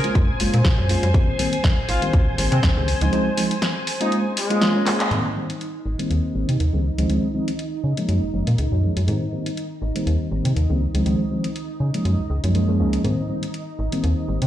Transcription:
Already playing: horn section A#4, string machine C5 G#5
0.04 reed electric piano G#3 A#3 C#4 F4, closed hi-hat
0.15 fm bass F#2, kick, closed hi-hat
0.29 fm bass F#1
0.40 fm bass F#1, reed electric piano G#3 A#3 C#4 F4, open hi-hat
0.54 fm bass A#2, closed hi-hat
0.65 fm bass C#2, kick, snare, closed hi-hat
0.78 fm bass F#2
0.89 reed electric piano G#3 A#3 C#4 F4, open hi-hat
1.03 fm bass F#2, closed hi-hat
1.14 fm bass G#2, reed electric piano D#3 G3 A#3 C4, kick, closed hi-hat
1.39 reed electric piano D#3 G3 A#3 C4, open hi-hat
1.53 closed hi-hat
1.64 kick, snare, closed hi-hat
1.89 fm bass G#1, horn section F4, open hi-hat
2.02 reed electric piano D#3 G3 A#3 C4, closed hi-hat
2.13 fm bass D#2, kick, closed hi-hat
2.38 fm bass G#1, reed electric piano D#3 G3 A#3 C4, open hi-hat
2.52 fm bass C3, horn section C4, closed hi-hat
2.63 fm bass D#2, horn section C4, kick, snare, closed hi-hat
2.76 fm bass C#2, reed electric piano D#3 G3 A#3 C4
2.88 open hi-hat
3.01 fm bass C#2, reed electric piano F3 G#3 C4 D#4, closed hi-hat
3.12 reed electric piano F3 G#3 C4 D#4, closed hi-hat
3.37 reed electric piano F3 G#3 C4 D#4, open hi-hat
3.51 closed hi-hat
3.62 snare, closed hi-hat
3.87 open hi-hat
4.00 reed electric piano G#3 A#3 C#4 F4, horn section D#4, closed hi-hat
4.12 closed hi-hat
4.37 horn section G#3, open hi-hat
4.50 reed electric piano G#3 A#3 C#4 F4, closed hi-hat
4.61 reed electric piano G#3 A#3 C#4 F4, snare, closed hi-hat
4.75 reed electric piano G#3 A#3 C#4 F4
4.86 reed electric piano G#3 A#3 C#4 F4, clap, open hi-hat
5.00 clap, closed hi-hat
5.11 fm bass G#2, reed electric piano D#3 G3 A#3 C4, string machine D#4 D#5, closed hi-hat
5.36 reed electric piano D#3 G3 A#3 C4
5.50 closed hi-hat
5.61 closed hi-hat
5.86 fm bass G#1
5.99 reed electric piano D#3 G3 A#3 C4, closed hi-hat
6.10 fm bass D#2, closed hi-hat
6.35 fm bass G#1, reed electric piano D#3 G3 A#3 C4
6.49 fm bass C3, closed hi-hat
6.60 fm bass D#2, closed hi-hat
6.73 fm bass C#2, reed electric piano D#3 G3 A#3 C4
6.98 fm bass C#2, reed electric piano D#3 F3 G#3 C4, closed hi-hat
7.09 fm bass C#2, reed electric piano D#3 F3 G#3 C4, closed hi-hat
7.34 reed electric piano D#3 F3 G#3 C4
7.48 closed hi-hat
7.59 closed hi-hat
7.84 fm bass C#3
7.97 reed electric piano F3 G#3 A#3 C#4, closed hi-hat
8.09 fm bass F#2, closed hi-hat
8.22 fm bass F#1
8.33 fm bass F#1, reed electric piano F3 G#3 A#3 C#4
8.47 fm bass A#2, closed hi-hat
8.58 fm bass C#2, closed hi-hat
8.72 fm bass F#2
8.82 reed electric piano F3 G#3 A#3 C#4
8.97 fm bass F#2, closed hi-hat
9.07 fm bass G#2, reed electric piano D#3 G3 A#3 C4, closed hi-hat
9.32 reed electric piano D#3 G3 A#3 C4
9.46 closed hi-hat
9.57 closed hi-hat
9.82 fm bass G#1
9.95 reed electric piano D#3 G3 A#3 C4, closed hi-hat
10.06 fm bass D#2, closed hi-hat
10.31 fm bass G#1, reed electric piano D#3 G3 A#3 C4
10.45 fm bass C3, closed hi-hat
10.56 fm bass D#2, closed hi-hat
10.70 fm bass C#2, reed electric piano D#3 G3 A#3 C4
10.94 fm bass C#2, reed electric piano D#3 F3 G#3 C4, closed hi-hat
11.06 fm bass C#2, reed electric piano D#3 F3 G#3 C4, closed hi-hat
11.30 reed electric piano D#3 F3 G#3 C4
11.44 closed hi-hat
11.56 closed hi-hat
11.80 fm bass C#3
11.94 reed electric piano F3 G#3 A#3 C#4, closed hi-hat
12.05 fm bass F#2, closed hi-hat
12.19 fm bass C#2
12.30 fm bass C#2
12.43 fm bass F#2, reed electric piano F3 G#3 A#3 C#4, closed hi-hat
12.55 reed electric piano F3 G#3 A#3 C#4, closed hi-hat
12.68 reed electric piano F3 G#3 A#3 C#4
12.79 fm bass C#2, reed electric piano F3 G#3 A#3 C#4
12.93 closed hi-hat
13.04 fm bass G#2, reed electric piano D#3 G3 A#3 C4, string machine D#4 D#5, closed hi-hat
13.29 reed electric piano D#3 G3 A#3 C4
13.43 closed hi-hat
13.54 closed hi-hat
13.79 fm bass G#1
13.92 reed electric piano D#3 G3 A#3 C4, closed hi-hat
14.04 fm bass D#2, closed hi-hat
14.28 fm bass G#1, reed electric piano D#3 G3 A#3 C4
14.42 fm bass C3, closed hi-hat

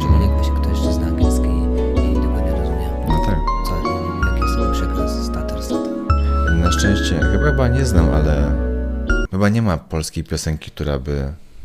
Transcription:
Already playing: analog synth pad C#3 E3 G#3 B3 D#5, fm electric piano B3 D#4 E4 G#4 C#5, synth bell B5, downlifter
0.09 808-style bass C#2
0.82 fm electric piano B3 D#4 E4 G#4
0.87 fm electric piano D#5
1.20 808-style bass B1, analog synth pad A3 D4, fm electric piano B3 D4 F#4 A4
1.25 fm electric piano C#5
1.78 nylon-string guitar C#4 A4
1.95 808-style bass B1, fm electric piano B3 C#4 F#4 A4 E5, nylon-string guitar E4 C#5
1.99 fm electric piano D4 C#5
2.15 nylon-string guitar D4 B4
2.34 fm electric piano F#5
2.53 fm electric piano G#5
2.72 fm electric piano A5
3.07 808-style bass D#1, analog synth pad D#3 F#3 A#3 C#4 F5, fm electric piano A#3 D#4 F4 F#4, synth bell A#5
3.12 fm electric piano C5
3.18 fm electric piano C#5
3.47 synth bell C6
3.66 synth bell C6
3.82 fm electric piano A#3 D#4 F4 F#4, synth bell C#6
3.87 fm electric piano C#5
4.21 808-style bass A#1, synth bell F6
4.42 synth bell D#6
4.57 analog synth pad G#3, fm electric piano A#3 C#4 F4 G#4
4.62 fm electric piano C5
4.95 fm electric piano A#3 C#4 F4 G#4
4.99 fm electric piano D#5
5.70 analog synth pad C#3 E3 B3 C#4, fm electric piano B3 D#4 E4 G#4
5.74 fm electric piano C#5
6.09 808-style bass C#2, synth bell E6
6.47 synth bell F#6
6.66 synth bell E6
6.78 synth bell G6
6.82 fm electric piano B3 D#4 E4 G#4, synth bell G#6
6.87 fm electric piano C#5
7.20 808-style bass B1, analog synth pad A3 B3 D4, fm electric piano B3 D4 F#4 A4, synth bell F#6
7.25 fm electric piano C#5
7.59 808-style bass D2
7.95 808-style bass B1, fm electric piano B3 D4 F#4 A4
7.99 fm electric piano C#5
9.07 808-style bass D#1, analog synth pad D#3 F#3 A#3 C#4 F5, fm electric piano A#3 D#4 F4 F#4, synth bell F6
9.12 fm electric piano C#5

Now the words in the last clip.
Szczególnie jak właśnie ktoś jeszcze zna angielski i, i dokładnie rozumie, No tak. co i jaki jest tego przekaz. Stater, stater. Na szczęście, chyba chyba nie znam, ale chyba nie ma polskiej piosenki, która by